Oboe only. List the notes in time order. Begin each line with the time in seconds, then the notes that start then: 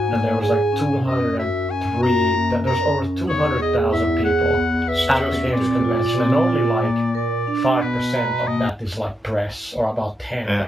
Already playing: G#5
0.42 G#5
1.08 D#5
1.39 E5
1.71 G#5
2.03 A#5
2.66 A#5
3.29 C#5
3.62 D#5
3.93 E5
4.25 F#5
4.88 E5
5.53 D5
7.16 D5
7.82 B4
8.47 D#5